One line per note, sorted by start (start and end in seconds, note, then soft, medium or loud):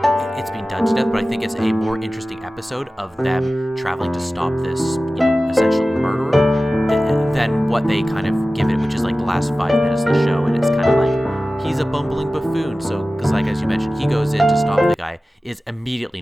0.00 1.54 G2 medium
0.00 1.60 A4 medium
0.00 1.59 A#4 medium
0.00 3.15 D5 medium
0.00 1.59 F5 loud
0.00 1.59 G5 medium
0.00 3.15 A5 medium
0.79 1.55 G3 soft
0.79 1.55 A3 soft
0.79 1.55 A#3 medium
1.58 3.15 A2 medium
3.18 3.97 C3 medium
4.00 6.30 F2 medium
4.40 5.92 C3 soft
4.79 6.29 E3 soft
5.19 6.30 C4 soft
5.19 5.60 E5 medium
5.57 6.31 A3 soft
5.57 6.29 E4 soft
5.57 6.29 A4 soft
5.57 6.35 C5 medium
5.95 6.32 C3 soft
6.33 8.55 D2 medium
6.33 6.89 A4 medium
6.33 6.91 D5 medium
6.72 8.18 A2 soft
6.89 8.18 A4 medium
6.89 8.17 E5 medium
7.09 8.55 D3 medium
7.47 8.56 A3 medium
7.84 8.57 E3 soft
8.23 8.59 A2 soft
8.60 10.83 D2 medium
8.98 10.44 A#2 medium
9.34 10.09 D3 soft
9.69 10.83 A#3 medium
9.69 10.10 D5 medium
10.06 10.84 D3 soft
10.06 10.82 D4 soft
10.06 10.82 G4 medium
10.06 10.67 A#4 medium
10.47 10.85 A#2 soft
10.62 10.83 D5 medium
10.83 13.19 C2 medium
10.83 12.81 G4 medium
10.83 12.81 A4 medium
10.83 12.79 E5 medium
11.25 12.80 G2 soft
11.65 13.20 C3 soft
12.04 13.20 G3 soft
12.44 13.21 E3 soft
12.85 13.23 G2 soft
13.24 14.94 D2 medium
13.63 14.94 A2 soft
14.02 14.94 D3 soft
14.40 14.94 A3 soft
14.40 14.77 F5 medium
14.78 14.94 F3 soft
14.78 14.94 F4 medium
14.78 14.94 A4 medium
14.78 14.94 C5 medium